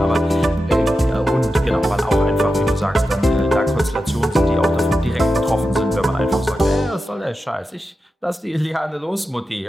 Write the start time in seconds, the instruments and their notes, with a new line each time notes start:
Already playing: fingered electric bass E2, synth keys D4 E4 G4 B4
0.15 clean electric guitar B4 D5, cross-stick, high conga, shaker
0.30 synth keys D4 E4 G4 B4, high conga, shaker
0.43 clean electric guitar B4 D5, kick, shaker
0.57 high conga
0.70 fingered electric bass A1, synth keys C4 E4 A4 C5, clean electric guitar C5 E5, kick, shaker
0.86 clean electric guitar B4 D5, shaker
0.99 fingered electric bass B1, kick, shaker
1.14 high conga
1.26 synth keys C4 E4 A4 C5, clean electric guitar A4 C5, cross-stick, shaker
1.42 fingered electric bass A1, shaker
1.55 fingered electric bass C2, clean electric guitar E4 B4, kick, cross-stick, low conga, shaker
1.70 synth keys C4 E4 A4 C5
1.83 fingered electric bass B1, clean electric guitar F#4 A4, open hi-hat, high conga, shaker
1.98 cross-stick, shaker
2.11 fingered electric bass G1, synth keys D4 G4 A4 B4, clean electric guitar G4 B4, kick, low conga, shaker
2.39 clean electric guitar B4 D5, cross-stick, high conga, shaker
2.54 synth keys D4 G4 A4 B4, high conga, shaker
2.67 clean electric guitar B4 D5, kick, shaker
2.82 high conga
2.95 fingered electric bass B1, clean electric guitar C5 E5, kick, cross-stick, shaker
3.11 clean electric guitar B4 D5, shaker
3.23 fingered electric bass C2, synth keys C4 E4 G4 C5, kick, shaker
3.39 high conga
3.51 synth keys C4 E4 G4 C5, clean electric guitar A4 C5, cross-stick, shaker
3.67 fingered electric bass D2, shaker
3.79 kick, cross-stick, low conga, shaker
3.95 clean electric guitar G4 B4
4.07 fingered electric bass D2, open hi-hat, high conga, shaker
4.23 clean electric guitar F#4 A4, cross-stick, shaker
4.35 fingered electric bass E2, synth keys D4 E4 G4 B4, clean electric guitar G4 B4, kick, low conga, shaker
4.63 clean electric guitar B4 D5, cross-stick, high conga, shaker
4.78 synth keys D4 E4 G4 B4, cross-stick, high conga, shaker
4.91 clean electric guitar B4 D5, kick, shaker
5.06 high conga
5.19 fingered electric bass A1, synth keys C4 E4 A4 C5, clean electric guitar C5 E5, kick, open hi-hat, shaker
5.35 clean electric guitar B4 D5, shaker
5.47 fingered electric bass B1, shaker
5.63 high conga
5.75 synth keys C4 E4 A4 C5, clean electric guitar A4 C5, cross-stick, shaker
5.91 fingered electric bass A1, shaker
6.04 fingered electric bass C2, clean electric guitar E4 B4, cross-stick, low conga, shaker
6.19 synth keys C4 E4 A4 C5
6.32 fingered electric bass B1, clean electric guitar F#4 A4, open hi-hat, high conga, shaker
6.47 cross-stick, shaker
6.59 fingered electric bass G1, synth keys D4 G4 A4 B4, clean electric guitar G4, kick, crash, high conga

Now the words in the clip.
Aber äh, und genau, weil auch einfach, wie du sagst, dann äh, da Konstellationen sind, die auch davon direkt betroffen sind, wenn man einfach sagt, ey, was soll der Scheiß? Ich lass die Liane los, Mutti.